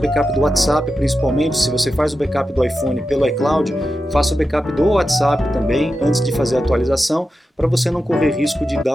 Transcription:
0.02 upright bass G#1, vibraphone F5
0.23 vibraphone D#5
0.33 upright bass F#1
0.53 grand piano C#3 F#3 B3 F4, vibraphone C#5
0.66 upright bass A#1, vibraphone B4
0.88 vibraphone C#5
0.96 upright bass B1
1.19 vibraphone D#5
1.29 upright bass G#1, grand piano D3 G3 C4 F4
1.49 grand piano D#3 G#3 C#4 F#4
1.61 upright bass A#1
1.93 upright bass D#2
2.24 upright bass F#2, vibraphone C#5
2.55 upright bass E2, vibraphone E5
2.77 vibraphone D5
2.86 upright bass G2
2.98 upright bass E2
3.08 upright bass D2, vibraphone C#5
3.19 upright bass A2, vibraphone B4
3.39 grand piano D3 G3 C#4 E4, vibraphone A4
3.50 upright bass F#2
3.71 vibraphone D5
3.81 upright bass E2, grand piano B3 E4 F#4 G4
4.13 upright bass C#2
4.44 upright bass D2
4.64 grand piano E3 A3 D4 A4
4.77 upright bass C#2, vibraphone D5
5.07 upright bass B1, vibraphone F#5
5.29 vibraphone E5
5.39 upright bass A1, grand piano G3 C#4 F#4 A4
5.62 vibraphone D5
5.70 upright bass G1, grand piano E3 A3 D4 E4, vibraphone C#5
5.90 vibraphone B4, muted upright bass stroke
6.01 upright bass B1, grand piano F#3 B3 E4 G4
6.25 vibraphone A#4
6.33 upright bass A#1, grand piano D#3 G#3 C#4 F4
6.53 grand piano E3 A3 D4 F#4, muted upright bass stroke
6.64 upright bass D2
7.61 upright bass B2
7.92 upright bass A2
8.11 grand piano E3 A3 D4 F#4, vibraphone D5
8.23 upright bass F#2
8.44 vibraphone E5
8.55 upright bass D2
8.75 grand piano D3 G#3 C#4 E4, vibraphone D5

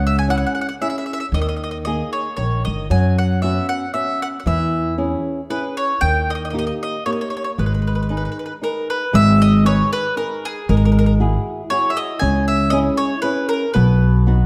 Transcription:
Already playing: upright bass C#2, nylon-string guitar C#3
0.07 mandolin E5
0.19 mandolin G#5
0.28 nylon-string guitar C#4 E4 G#4, mandolin F#5
0.37 mandolin F#5
0.46 mandolin F#5
0.55 mandolin F#5
0.61 mandolin F#5
0.69 mandolin F#5
0.81 nylon-string guitar C#4 E4 G#4, mandolin E5
0.90 mandolin E5
0.98 mandolin E5
1.06 mandolin E5
1.13 mandolin E5
1.20 mandolin E5
1.32 upright bass D#2, nylon-string guitar D#3, mandolin D#5
1.42 mandolin D#5
1.49 mandolin D#5
1.57 mandolin D#5
1.64 mandolin D#5
1.71 mandolin D#5
1.85 nylon-string guitar A#3 D#4 G#4, mandolin D#5
2.13 mandolin C#5
2.37 upright bass A#1, nylon-string guitar D#3, mandolin C#5
2.65 upright bass G1, mandolin D#5
2.90 upright bass F#2, nylon-string guitar F#3, mandolin G#5
3.18 mandolin F#5
3.42 nylon-string guitar B3 C#4 F#4, mandolin E5
3.69 mandolin F#5
3.94 nylon-string guitar B3 C#4 F#4, mandolin E5
4.22 mandolin F#5
4.40 mandolin F#5
4.46 upright bass E2, nylon-string guitar E3, mandolin E5
4.98 nylon-string guitar C#4 E4 G#4
5.50 nylon-string guitar C#4 E4 G#4, mandolin B4
5.77 mandolin C#5
6.01 upright bass D#2, nylon-string guitar D#3, mandolin G5
6.30 mandolin D#5
6.35 mandolin D#5
6.45 mandolin D#5
6.50 nylon-string guitar A#3 D#4, mandolin D#5
6.55 nylon-string guitar G4, mandolin D#5
6.67 mandolin D#5
6.83 mandolin D#5
7.06 nylon-string guitar A#3 D#4 G4, mandolin C#5
7.12 mandolin C#5
7.21 mandolin C#5
7.30 mandolin C#5
7.37 mandolin C#5
7.44 mandolin C#5
7.58 upright bass G#1, nylon-string guitar G#3, mandolin B4
7.66 mandolin B4
7.74 mandolin B4
7.82 mandolin B4
7.87 mandolin B4
7.95 mandolin B4
8.02 mandolin B4
8.09 nylon-string guitar D#4 G#4 B4, mandolin B4
8.17 mandolin B4
8.25 mandolin B4
8.32 mandolin B4
8.39 mandolin B4
8.46 mandolin B4
8.62 nylon-string guitar D#4 G#4 B4, mandolin A#4
8.90 mandolin B4
9.13 upright bass G#1, nylon-string guitar G#3, mandolin E5
9.42 mandolin D#5
9.64 nylon-string guitar D#4 G#4 B4, mandolin C#5
9.93 mandolin B4
10.16 nylon-string guitar D#4 G#4 B4, mandolin A#4
10.45 mandolin G#4
10.69 upright bass G#1, nylon-string guitar G#3, mandolin A#4
10.77 mandolin A#4
10.85 mandolin A#4
10.92 mandolin A#4
10.99 mandolin A#4
11.06 mandolin A#4
11.20 nylon-string guitar E4 F#4 G#4
11.70 nylon-string guitar E4 F#4 G#4, mandolin C#5
11.90 mandolin E5
11.97 mandolin D#5
12.19 upright bass C#2, nylon-string guitar C#3, mandolin G#5
12.48 mandolin E5
12.70 nylon-string guitar C#4 E4 G#4, mandolin D#5
12.97 mandolin C#5
13.22 nylon-string guitar C#4 E4 G#4, mandolin B4
13.49 mandolin A#4
13.74 upright bass B1, nylon-string guitar B2, mandolin B4
14.27 nylon-string guitar B3 D#4 F#4

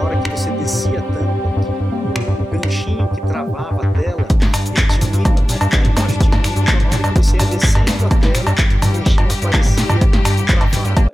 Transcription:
Already playing: string section G2 G3 C4, ambient pad G4 D5 G5
0.01 acid bass F2
0.13 acid bass G2
0.25 acid bass G2, finger snap
0.37 acid bass G2
0.49 acid bass A#3
0.61 acid bass F2
0.73 acid bass A#2
0.85 acid bass G2
0.97 acid bass G2
1.09 acid bass G2
1.20 acid bass G2
1.32 acid bass G#2
1.44 acid bass F2
1.56 acid bass G2
1.68 acid bass G2
1.80 acid bass G2
1.92 acid bass A#3
2.04 acid bass F2
2.16 acid bass A#2, finger snap
2.28 acid bass G2
2.40 acid bass G2
2.52 acid bass G2
2.63 acid bass G2, finger snap
2.75 acid bass G#2
2.87 acid bass F2
2.99 acid bass G2
3.11 acid bass G2
3.23 acid bass G2
3.35 acid bass A#3
3.47 acid bass F2
3.59 acid bass C3
3.71 acid bass G2
3.82 acid bass G2
3.94 acid bass F2
4.06 acid bass F2
4.18 acid bass G2
4.30 acid bass G2, string section G2 G3 D4, kick, closed hi-hat, cabasa
4.41 acid bass G2, snare, clap, closed hi-hat
4.54 acid bass G2, finger snap, open hi-hat, cowbell, cabasa
4.66 acid bass G#2, closed hi-hat, cabasa
4.77 acid bass F2, kick, clap, closed hi-hat, cabasa
4.89 acid bass G2, closed hi-hat, cowbell
5.01 acid bass G2, mid tom, open hi-hat, cabasa
5.13 acid bass G2, closed hi-hat, cabasa
5.25 acid bass A#3, kick, closed hi-hat, cowbell, cabasa
5.37 acid bass F2, closed hi-hat
5.49 acid bass A#2, open hi-hat, cabasa
5.61 acid bass G2, closed hi-hat, cowbell, cabasa
5.72 acid bass G2, kick, clap, closed hi-hat, cabasa
5.85 acid bass G2, closed hi-hat, mid tom
5.97 acid bass G2, snare, open hi-hat, cowbell, cabasa
6.09 acid bass G#2, closed hi-hat, mid tom, cabasa
6.20 acid bass F2, kick, closed hi-hat, cabasa
6.32 acid bass G2, snare, closed hi-hat, cowbell
6.44 acid bass G2, finger snap, open hi-hat, cabasa
6.56 acid bass G2, closed hi-hat, cabasa
6.68 acid bass A#3, kick, clap, closed hi-hat, cowbell, cabasa
6.80 acid bass F2, closed hi-hat
6.91 acid bass A#2, clap, mid tom, open hi-hat, cabasa
7.04 acid bass G2, closed hi-hat, cowbell, cabasa
7.16 acid bass G2, kick, closed hi-hat, cabasa
7.28 acid bass G2, closed hi-hat
7.39 acid bass G2, mid tom, open hi-hat, cowbell, cabasa
7.51 acid bass G#2, closed hi-hat, cabasa
7.63 acid bass F2, kick, clap, closed hi-hat, mid tom, cabasa
7.75 acid bass G2, closed hi-hat, cowbell
7.87 acid bass G2, finger snap, snare, open hi-hat, cabasa
7.99 acid bass G2, closed hi-hat, cabasa
8.11 acid bass A#3, string section G4, kick, closed hi-hat, cowbell, cabasa
8.22 acid bass F2, snare, clap, closed hi-hat
8.35 acid bass A#2, finger snap, open hi-hat, cabasa
8.47 acid bass G2, closed hi-hat, cowbell, cabasa
8.58 acid bass G2, kick, clap, closed hi-hat, cabasa
8.70 acid bass G2, closed hi-hat
8.82 acid bass G2, mid tom, open hi-hat, cowbell, cabasa
8.94 acid bass G#2, closed hi-hat, cabasa
9.06 acid bass F2, kick, closed hi-hat, cabasa
9.18 acid bass G2, closed hi-hat, cowbell
9.30 acid bass G2, open hi-hat, cabasa
9.42 acid bass G2, closed hi-hat, cabasa
9.53 acid bass A#3, kick, clap, closed hi-hat, cowbell, cabasa
9.66 acid bass F2, closed hi-hat, mid tom
9.78 acid bass A#2, snare, open hi-hat, cabasa
9.90 acid bass G2, closed hi-hat, mid tom, cowbell, cabasa
10.01 acid bass G2, kick, closed hi-hat, cabasa
10.13 acid bass G2, snare, closed hi-hat
10.25 acid bass G2, finger snap, open hi-hat, cowbell, cabasa
10.37 acid bass G#2, closed hi-hat, cabasa
10.49 acid bass F2, kick, clap, closed hi-hat, cabasa
10.61 acid bass G2, closed hi-hat, cowbell
10.72 acid bass G2, clap, mid tom, open hi-hat, cabasa
10.85 acid bass G2, closed hi-hat, cabasa
10.97 acid bass A#3, kick, closed hi-hat, cowbell, cabasa

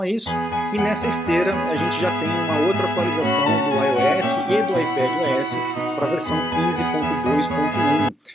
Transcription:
0.26 cello E2, viola B3, violin G#4 B5
0.51 cello E2, viola B3, violin G#4 G#5
0.77 cello E2, viola B3, violin G#4 F#5
1.01 cello E2, viola B3, violin G#4 E5
1.26 cello E2, viola B3, violin G#4 D#5
1.51 cello E2, viola B3, violin G#4 C#5
1.65 violin D#5
1.75 cello G#2, viola B3, violin G#4 E5
1.99 cello G#2, viola B3, violin G#4
2.24 cello G#2, viola B3, violin G#4
2.48 cello G#2, viola B3, violin G#4
2.73 cello G#2, viola B3, violin G#4
2.97 cello G#2, viola B3, violin G#4
3.22 cello A2, viola C#4, violin F#4 B5
3.46 cello A2, viola C#4, violin F#4 A5
3.71 cello A2, viola C#4, violin F#4 G#5
3.95 cello A2, viola C#4, violin F#4 F#5
4.22 cello A#2, viola C#4, violin G4 E5
4.46 cello A#2, viola C#4, violin G4 G5
4.72 cello B2, viola E4, violin F#4 F#5
4.98 cello B2, viola E4, violin F#4
5.24 cello B2, viola E4, violin F#4
5.51 cello B2, viola E4, violin F#4
5.75 cello B2, viola D#4, violin F#4
6.01 cello B2, viola D#4, violin F#4
6.25 cello E2, viola B3, violin G#4 B5
6.52 cello E2, viola B3, violin G#4 G#5
6.77 cello E2, viola B3, violin G#4 F#5
7.01 cello E2, viola B3, violin G#4 E5
7.25 cello E2, viola B3, violin G#4 D#5
7.49 cello E2, viola B3, violin G#4 C#5
7.63 violin D#5
7.74 cello G#2, viola B3, violin G#4 E5
7.99 cello G#2, viola B3, violin G#4

